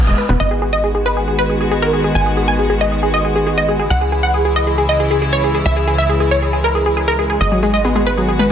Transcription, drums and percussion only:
0.07 closed hi-hat medium
0.18 open hi-hat medium
0.29 closed hi-hat medium
7.40 shaker soft
7.52 shaker soft
7.63 shaker medium
7.74 shaker soft
7.85 shaker soft
7.95 shaker soft
8.06 shaker medium
8.18 shaker soft
8.28 shaker soft
8.40 shaker soft

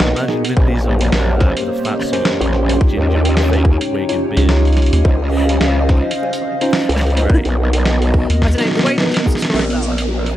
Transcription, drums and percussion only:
0.00 snare loud
0.16 closed hi-hat medium
0.28 snare soft
0.45 closed hi-hat medium
0.57 kick loud
1.01 closed hi-hat medium
1.12 snare loud
1.40 kick loud
1.40 snare soft
1.57 closed hi-hat medium
1.85 closed hi-hat soft
2.13 closed hi-hat medium
2.25 snare loud
2.41 closed hi-hat soft
2.53 snare soft
2.69 closed hi-hat medium
2.81 kick loud
3.25 closed hi-hat medium
3.37 snare loud
3.53 closed hi-hat soft
3.65 kick loud
3.81 closed hi-hat medium
4.09 closed hi-hat medium
4.37 snare soft
4.37 closed hi-hat medium
4.49 snare loud
4.65 closed hi-hat soft
4.67 closed hi-hat soft
4.73 closed hi-hat soft
4.77 snare soft
4.77 closed hi-hat soft
4.82 closed hi-hat soft
4.86 closed hi-hat soft
4.93 closed hi-hat medium
5.05 kick loud
5.49 closed hi-hat medium
5.61 snare loud
5.89 kick loud
5.89 snare soft
6.11 closed hi-hat medium
6.33 closed hi-hat medium
6.61 closed hi-hat medium
6.73 snare loud
6.89 closed hi-hat soft
6.92 closed hi-hat soft
6.98 snare soft
6.98 closed hi-hat soft
7.01 closed hi-hat soft
7.07 closed hi-hat soft
7.10 closed hi-hat soft
7.17 closed hi-hat medium
7.30 kick loud
7.45 closed hi-hat soft
7.73 closed hi-hat medium
7.85 snare loud
8.02 closed hi-hat soft
8.14 kick loud
8.30 closed hi-hat medium
8.42 kick medium
8.42 snare medium
8.58 snare soft
8.58 closed hi-hat medium
8.65 snare soft
8.68 snare soft
8.71 snare soft
8.75 snare medium
8.79 snare medium
8.83 snare medium
8.83 closed hi-hat medium
8.87 snare medium
8.98 snare medium
9.00 snare medium
9.03 snare medium
9.06 snare soft
9.11 snare soft
9.11 closed hi-hat medium
9.16 snare medium
9.16 closed hi-hat soft
9.20 closed hi-hat soft
9.22 closed hi-hat soft
9.24 kick medium
9.24 closed hi-hat soft
9.35 snare soft
9.42 snare medium
9.42 closed hi-hat medium
9.45 snare medium
9.50 snare medium
9.54 snare medium
9.59 snare medium
9.70 closed hi-hat soft
9.82 shaker medium
9.98 closed hi-hat medium
10.26 closed hi-hat soft

